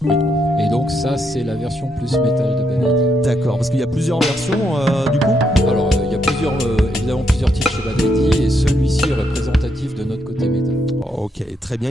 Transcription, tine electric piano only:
0.01 D#3 D4
0.07 G4 F5
2.10 C3 C4 A#4
2.14 D#5
2.77 B2 B3
2.83 A4 D5
5.08 D5
5.23 E5
5.42 F#5
5.53 G3 F#4
5.58 A4 A#4
5.68 B4
7.94 C3 B3
7.99 D4 E4 A4
10.38 C3 B3 D4 E4 B4

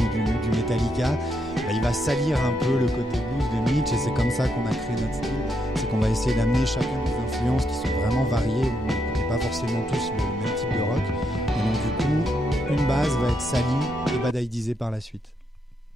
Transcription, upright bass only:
0.26 D2
0.79 E2
1.05 E2
1.83 E2
2.35 F#2
2.61 G2
2.88 A2
3.14 B1
3.67 A1
3.93 C#2
4.45 B1
4.98 F#1
5.23 G1
6.02 G1
6.54 A1
6.80 C#2
7.06 D2
7.85 D2
8.11 C#2
8.63 D2
9.15 E2
9.41 E2
10.19 E2
10.71 F#2
10.97 G2
11.23 A2
11.48 B1
12.00 A1
12.26 C#2
12.78 B1
13.29 E2
13.55 E2

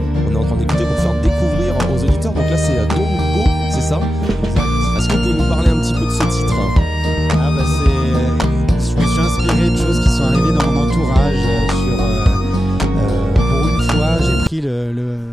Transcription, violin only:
0.71 D5
1.27 D5
2.37 D#5
2.91 G5
4.58 D6
4.99 F6
5.40 F6
5.97 D#6
6.23 D6
6.52 C6
6.79 A#5
7.34 D#6
9.00 D6
9.39 F6
9.80 F6
10.35 D#6
10.62 D6
10.90 C6
11.17 A#5
11.72 D#6
13.38 D6
13.79 F6
14.20 F6

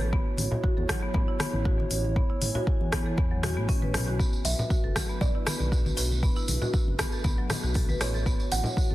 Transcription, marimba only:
0.01 A4
0.13 B3
0.64 F#4
0.77 A4
0.89 F#3
1.03 B3
1.14 B3
1.28 E4
1.40 B3
1.65 F#4
2.16 B3
2.30 E4
2.55 F#4
2.92 B3
3.06 A4
3.18 B3
3.31 F#3
3.43 F#4
3.57 B3
3.69 C#4
3.82 B4
3.94 B3
4.08 F#4
4.19 B3
4.70 F#4
4.84 A4
4.96 F#3
5.09 B3
5.35 E4
5.47 B3
5.72 F#4
6.23 B3
6.37 E4
6.62 F#4
6.99 B3
7.13 A4
7.24 B3
7.38 F#3
7.50 B3
7.63 F#4
7.75 A4
7.89 B4
8.01 B3
8.14 A4
8.26 B3
8.77 F#4
8.91 A4

